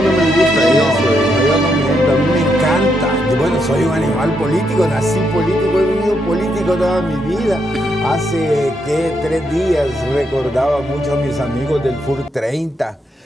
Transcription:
0.04 double bass section G1, viola section G3 E4, cello section E4, violin section E4 E5
0.52 viola section A3
0.97 viola section A#3 G4, violin section D4 D5, cello section D4
1.89 violin section C4 C5, cello section C4, viola section C4 E4
2.90 viola section A4
3.40 violin section A#3 A#4, cello section A#3, viola section G4
3.92 double bass section A1, cello section A3, violin section A3 A4, viola section D4 E4
5.01 viola section D4
6.11 double bass section A1, viola section C#4
7.37 viola section A3 G4, violin section G5
8.49 double bass section D2, cello section D3, violin section F4 F5, viola section F4
8.99 violin section A4
9.48 viola section E4, violin section G4 E5
10.45 viola section D4, violin section F4 D5
10.94 violin section A4
11.41 violin section G4
11.87 violin section F4 F5, viola section F4

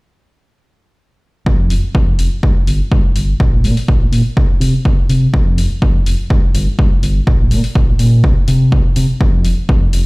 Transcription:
1.46 fingered electric bass F2, kick
1.70 fingered electric bass F1, open hi-hat
1.83 muted fingered electric bass stroke
1.95 fingered electric bass F2, kick
2.19 fingered electric bass F1, open hi-hat
2.43 fingered electric bass G2, kick
2.67 fingered electric bass G1, open hi-hat
2.80 muted fingered electric bass stroke
2.91 fingered electric bass G2, kick
3.15 fingered electric bass G1, open hi-hat
3.40 fingered electric bass A#1, kick
3.64 fingered electric bass A#2, open hi-hat
3.77 muted fingered electric bass stroke, open hi-hat
3.88 fingered electric bass A#1, kick
4.12 fingered electric bass A#2, open hi-hat
4.37 fingered electric bass C2, kick
4.60 fingered electric bass C3, open hi-hat
4.73 muted fingered electric bass stroke
4.85 fingered electric bass C2, kick
5.09 fingered electric bass C3, open hi-hat
5.33 fingered electric bass F2, kick
5.57 fingered electric bass F1, open hi-hat
5.70 muted fingered electric bass stroke
5.82 fingered electric bass F2, kick
6.06 fingered electric bass F1, open hi-hat
6.30 fingered electric bass G2, kick
6.54 fingered electric bass G1, open hi-hat
6.67 muted fingered electric bass stroke
6.79 fingered electric bass G2, kick
7.02 fingered electric bass G1, open hi-hat
7.27 fingered electric bass A#1, kick
7.51 fingered electric bass A#2, open hi-hat
7.64 muted fingered electric bass stroke, open hi-hat
7.75 fingered electric bass A#1, kick
7.99 fingered electric bass A#2, open hi-hat
8.24 fingered electric bass C2, kick
8.48 fingered electric bass C3, open hi-hat
8.72 fingered electric bass C2, kick
8.96 fingered electric bass C3, open hi-hat
9.20 fingered electric bass F2, kick
9.45 fingered electric bass F1, open hi-hat
9.58 muted fingered electric bass stroke
9.69 fingered electric bass F2, kick
9.93 fingered electric bass F1, open hi-hat

